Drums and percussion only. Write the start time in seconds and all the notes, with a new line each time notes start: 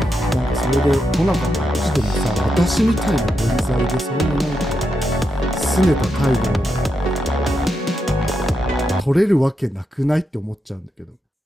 0.02 kick
0.12 open hi-hat
0.32 kick, closed hi-hat
0.63 closed hi-hat
0.73 closed hi-hat
0.93 kick, open hi-hat
1.14 snare, closed hi-hat
1.34 snare, closed hi-hat
1.45 closed hi-hat
1.55 closed hi-hat
1.75 open hi-hat, high tom
1.85 mid tom
1.95 kick, closed hi-hat, crash
2.26 closed hi-hat
2.36 closed hi-hat
2.57 kick, closed hi-hat
2.77 snare, closed hi-hat
2.97 closed hi-hat
3.08 closed hi-hat
3.18 closed hi-hat
3.28 kick
3.38 open hi-hat
3.59 kick, closed hi-hat
3.90 closed hi-hat
3.99 closed hi-hat
4.20 kick, closed hi-hat
4.40 snare, closed hi-hat
4.61 snare, closed hi-hat
4.71 closed hi-hat
4.81 closed hi-hat
5.02 open hi-hat
5.22 kick, closed hi-hat
5.53 closed hi-hat
5.63 closed hi-hat
5.83 kick, closed hi-hat
6.04 snare, closed hi-hat
6.24 closed hi-hat
6.34 closed hi-hat
6.44 closed hi-hat
6.55 kick
6.65 open hi-hat
6.85 kick, closed hi-hat
7.16 closed hi-hat
7.26 closed hi-hat
7.46 kick, open hi-hat
7.67 snare, closed hi-hat
7.87 snare, closed hi-hat
7.98 closed hi-hat
8.08 closed hi-hat
8.28 open hi-hat
8.48 kick, closed hi-hat
8.79 closed hi-hat
8.89 closed hi-hat